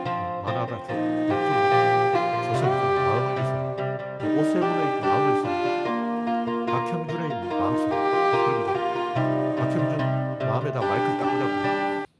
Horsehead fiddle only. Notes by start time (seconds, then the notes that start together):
0.92 D#4
1.31 G4
2.15 F4
2.55 G4
4.21 D#4
4.63 G4
5.04 G4
5.46 F4
5.87 A#3
7.43 F4
7.51 D#4
7.91 G4
8.67 G4
8.75 F4
9.16 D#4
10.81 G4
11.24 G4